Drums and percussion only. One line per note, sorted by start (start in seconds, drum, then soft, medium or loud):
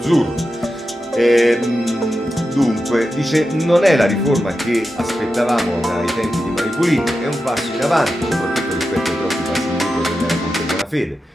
0.03 high conga medium
0.03 maracas soft
0.13 maracas soft
0.28 high conga medium
0.38 low conga medium
0.38 maracas medium
0.53 maracas soft
0.63 high conga medium
0.63 maracas soft
0.78 maracas soft
0.88 maracas medium
1.03 maracas soft
1.13 maracas soft
1.38 maracas medium
1.52 maracas soft
1.63 maracas medium
1.87 maracas medium
2.02 maracas soft
2.12 maracas soft
2.27 high conga medium
2.37 low conga medium
2.37 maracas medium
2.51 maracas soft
2.61 high conga medium
2.61 maracas soft
2.77 maracas soft
2.86 maracas medium
3.01 maracas soft
3.11 maracas soft
3.26 maracas soft
3.35 maracas medium
3.50 maracas soft
3.60 maracas medium
3.76 maracas soft
3.86 maracas medium
4.01 high conga medium
4.01 maracas soft
4.09 maracas soft
4.25 high conga medium
4.25 maracas soft
4.35 low conga medium
4.35 maracas medium
4.50 maracas soft
4.59 clap soft
4.59 closed hi-hat medium
4.75 closed hi-hat medium
4.75 closed hi-hat soft
4.85 closed hi-hat medium
4.85 open hi-hat loud
4.99 closed hi-hat soft
4.99 high conga medium
5.09 snare loud
5.09 clap soft
5.09 closed hi-hat medium
5.34 closed hi-hat medium
5.34 open hi-hat loud
5.49 snare soft
5.49 closed hi-hat medium
5.58 clap medium
5.58 closed hi-hat medium
5.58 high conga medium
5.84 closed hi-hat medium
5.84 open hi-hat loud
6.08 snare loud
6.08 clap medium
6.08 closed hi-hat medium
6.23 closed hi-hat soft
6.23 high conga medium
6.33 closed hi-hat medium
6.33 open hi-hat loud
6.33 low conga medium
6.58 clap medium
6.58 closed hi-hat medium
6.73 closed hi-hat medium
6.83 closed hi-hat medium
6.83 open hi-hat loud
6.98 high conga loud
7.07 snare loud
7.07 clap medium
7.07 closed hi-hat medium
7.33 closed hi-hat medium
7.33 open hi-hat loud
7.47 closed hi-hat medium
7.47 closed hi-hat soft
7.57 clap medium
7.57 closed hi-hat medium
7.57 high conga medium
7.72 snare medium
7.82 open hi-hat loud
7.82 open hi-hat medium
7.97 open hi-hat medium
8.07 snare loud
8.07 clap medium
8.07 closed hi-hat medium
8.22 snare soft
8.22 closed hi-hat soft
8.22 high conga medium
8.31 closed hi-hat medium
8.31 open hi-hat loud
8.31 low conga medium
8.56 clap medium
8.56 closed hi-hat medium
8.71 closed hi-hat medium
8.71 closed hi-hat soft
8.81 clap medium
8.81 closed hi-hat medium
8.81 open hi-hat loud
8.96 closed hi-hat soft
8.96 high conga loud
9.06 snare loud
9.06 clap medium
9.06 closed hi-hat medium
9.31 clap medium
9.31 closed hi-hat medium
9.31 open hi-hat loud
9.46 snare soft
9.46 closed hi-hat medium
9.56 clap medium
9.56 closed hi-hat medium
9.56 high conga medium
9.81 clap medium
9.81 closed hi-hat medium
9.81 open hi-hat loud
10.05 snare loud
10.05 clap medium
10.05 closed hi-hat medium
10.20 closed hi-hat soft
10.20 high conga medium
10.30 clap medium
10.30 closed hi-hat medium
10.30 open hi-hat loud
10.30 low conga medium
10.55 clap medium
10.55 closed hi-hat medium
10.70 clap medium
10.70 closed hi-hat medium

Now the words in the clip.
Zurlo. E, dunque, dice, non è la riforma che aspettavamo dai tempi di Mani Pulite, è un passo in avanti, soprattutto rispetto ai troppi passi indietro dell'era Conte Bonafede.